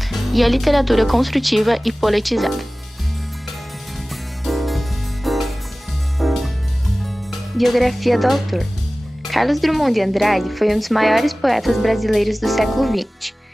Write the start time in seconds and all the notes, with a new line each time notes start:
Already playing: F1
0.11 G1, snare, open hi-hat
0.43 kick
0.60 closed hi-hat
0.91 B3 D4 F4 G4 A4, open hi-hat
1.07 D2, open hi-hat
1.56 cross-stick, closed hi-hat
1.87 open hi-hat
2.03 B1, open hi-hat
2.36 B3 D4 F4 G4 A4
2.52 closed hi-hat
2.83 open hi-hat
2.99 D2, open hi-hat
3.48 cross-stick, closed hi-hat
3.80 open hi-hat
3.95 C2, open hi-hat
4.44 C4 D4 E4 G4 A#4, closed hi-hat
4.75 kick, open hi-hat
4.91 G1, open hi-hat
5.24 C4 D4 E4 G4 A#4
5.40 cross-stick, closed hi-hat
5.71 muted upright bass stroke, open hi-hat
5.88 C#2, open hi-hat
6.19 C#4 D#4 E4 G4 A#4
6.36 C2, closed hi-hat
6.68 open hi-hat
6.84 G2, open hi-hat
7.33 cross-stick, closed hi-hat
7.64 muted upright bass stroke, snare, open hi-hat
7.81 G2, open hi-hat
8.12 B3 D4 F4 G4 A4
8.29 snare, closed hi-hat
8.60 kick, open hi-hat
8.77 D2, open hi-hat
9.25 cross-stick, closed hi-hat
9.57 open hi-hat
9.73 B1, open hi-hat
10.21 B3 D4 F#4 A4 B4, closed hi-hat
10.52 muted upright bass stroke
10.68 E2, open hi-hat
11.01 B3 D4 E4 G#4 B4
11.17 cross-stick, closed hi-hat
11.49 open hi-hat
11.65 A1 A3 C4 E4 G4 B4, open hi-hat
12.13 closed hi-hat
12.43 A3 C4 E4 G4 A4, open hi-hat
12.61 E1, open hi-hat